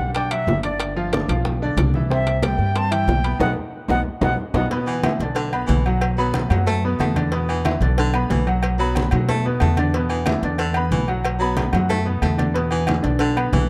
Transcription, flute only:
Already playing: F#5
0.15 G5
0.31 E5
0.64 D5
2.12 E5
2.45 G5
2.77 A5
2.92 G5
3.41 F#5
3.90 F#5
4.23 F#5
4.55 F#5

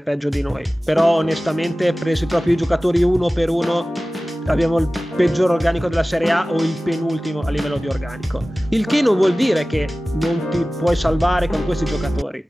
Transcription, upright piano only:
0.96 G#3 C4
1.00 D#4 G4
3.60 A#3 D4
3.65 F4 A#4
5.11 A#3 D4 F4 C5
6.23 G#3 C4
6.28 D#4 G4
8.87 A#3 D4
8.91 D#4 A#4
10.38 A#3 D4 D#4 C5
11.50 G#3 C4
11.54 D#4 G4

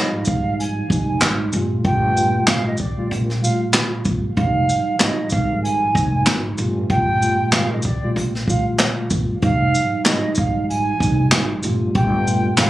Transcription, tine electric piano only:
Already playing: G#2 F3 G3 D#4
0.88 G#2 F3 G3 D#4
1.52 A#2 G3 A3 F4
1.84 A#2 G3 A3 F4
2.15 A#2 G3 A3 F4
2.96 A#2 G3 A3 F4
3.41 A#2 G3 A3 F4
4.35 G#2 F3 G3 D#4
4.97 G#2 F3 G3 D#4
5.93 G#2 F3 G3 D#4
6.57 A#2 G3 A3 F4
6.89 A#2 G3 A3 F4
7.20 A#2 G3 A3 F4
8.01 A#2 G3 A3 F4
8.46 A#2 G3 A3 F4
9.41 G#2 F3 G3 D#4
10.02 G#2 F3 G3 D#4
10.98 G#2 F3 G3 D#4
11.62 A#2 G3 A3 F4
11.94 A#2 G3 A3 F4
12.26 A#2 G3 A3 F4

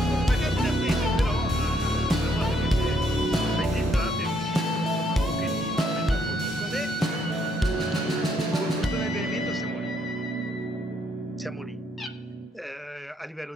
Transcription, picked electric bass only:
Already playing: C#1
0.28 B0
0.88 E1
1.19 D1
1.50 D1
1.80 D1
2.10 D1
2.40 D1
2.72 D1
3.32 A1
3.62 B0

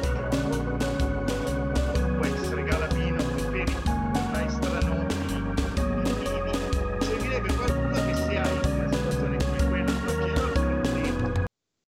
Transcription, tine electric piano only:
0.03 B4
0.19 C#5
0.32 D3 G#3 C#4 D5
0.50 A#4
0.67 B4
0.83 C#5
1.30 B4
1.46 D3 G#3 C#4 C#5
1.78 D5
1.94 D#3 F#3 B3 B4
2.26 G#4
2.42 F#4
2.58 G#4
2.74 A#4
2.91 D#3 F3 B3 B4
3.85 D#3 G#3 A#3 G#5
4.16 F#5
4.34 D#5
4.63 C#5
4.82 F3 G3 C#4
5.77 F#3 A#3 B3 C#5
6.10 B4
6.26 C#5
6.55 B4
7.69 D#3 A#3 C#4 C#5
7.98 D#5
8.46 C#5
8.64 D3 G#3 C#4 D5
8.94 B4
9.42 C#5
9.59 F#3 A#3 C#4
10.08 A#4
10.55 F3 B3 D#4 C#5
11.04 B4

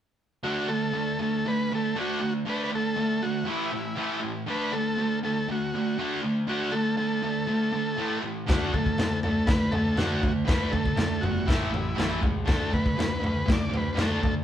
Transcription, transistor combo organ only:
0.44 F#4
0.68 A4
1.22 A4
1.48 B4
1.75 A4
2.01 F#4
2.49 B4
2.64 B4
2.75 A4
3.23 F#4
3.50 E4
4.50 B4
4.73 A4
5.25 A4
5.52 F#4
6.49 F#4
6.72 A4
6.97 A4
8.49 F#4
8.74 A4
9.23 A4
9.47 B4
9.72 A4
9.98 F#4
10.47 B4
10.71 A4
11.21 F#4
11.48 E4
12.47 A4
12.74 B4
13.26 B4
13.53 D5
13.77 B4
13.93 B4
14.02 A4

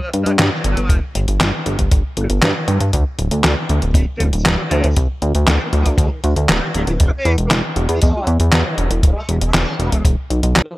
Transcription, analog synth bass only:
0.14 G2
0.26 G2
0.39 G2
0.65 G1
0.77 G1
0.89 F1
1.15 G1
1.28 G1
1.41 G1
1.66 G1
1.79 G1
1.91 G1
2.17 G1
2.30 G1
2.42 G2
2.68 G2
2.81 G2
2.93 D2
3.19 D1
3.31 D2
3.44 D2
3.70 D2
3.82 D1
3.94 D1
4.20 D1
4.33 D1
4.46 D1
4.71 D2
4.84 D2
4.97 C2
5.22 D2
5.35 D2
5.47 D2
5.73 D2
5.86 D2
5.98 D2
6.24 D2
6.36 D2
6.49 D1
6.75 D1
6.87 D1
7.00 E1
7.25 E2
7.38 E1
7.51 E1
7.76 E1
7.89 E2
8.03 E2
8.27 E2
8.40 E2
8.52 E2
8.78 E1
8.91 E1
9.03 D1
9.29 E1
9.41 E1
9.54 E1
9.79 E1
9.92 E1
10.05 E1
10.30 B1
10.43 B1
10.56 B1

